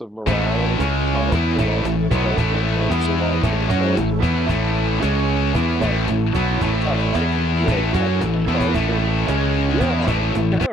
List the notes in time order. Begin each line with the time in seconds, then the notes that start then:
0.27 A1 A2 E3 A3 E4 A4 C#5, cajon bass
0.78 C#2 C#3 G#3 C#4 G#4 C#5, cajon slap
1.06 cajon slap
1.32 E2 E3 B3 E4 A4 C#5, cajon bass
1.58 A1 A2 E3 A3, cajon bass
1.84 A1 A2 E3, cajon slap
2.11 B1 B2 F#3 B3, cajon bass
2.37 A1 A2 E3 A3, cajon bass
2.90 E2 E3 B3 E4 E5, cajon slap
2.94 E4 B4
3.17 cajon slap
3.42 A1 A2 E3 A3 E4 A4 C#5, cajon bass
3.70 F#2 F#3 C#4 F#4, cajon bass
3.97 A1 A2 E3, cajon slap
4.22 E2 E3 B3 E4, cajon bass
4.48 A1 A2 E3 A3, cajon bass
5.00 C#2 C#3 G#3 C#4 G#4 C#5, cajon slap
5.55 E2 E3 B3 E4 A4 C#5, cajon bass
5.81 A1 A2 E3 A3, cajon bass
6.08 A1 A2 E3, cajon slap
6.35 B1 B2 F#3 B3, cajon bass
6.61 A1 A2 E3 A3, cajon bass
6.88 cajon slap
7.15 E2 E3 B3 E4 B4 E5, cajon slap
7.68 A1 A2 E3 A3 E4 A4 C#5, cajon bass
7.95 F#2 F#3 C#4 F#4, cajon bass, cajon slap
8.21 A1 A2 E3, cajon slap
8.47 E2 E3 B3 E4, cajon slap
8.61 cajon bass
8.74 A1 A2 E3 A3, cajon bass
9.01 cajon slap
9.26 C#2 C#3 G#3 C#4 G#4 C#5, cajon slap
9.54 cajon slap
9.79 E2 E3 B3 E4 A4 C#5, cajon bass
10.07 A1 A2 E3 A3, cajon bass
10.33 A1 A2 E3, cajon slap
10.60 B1 B2 F#3 B3, cajon bass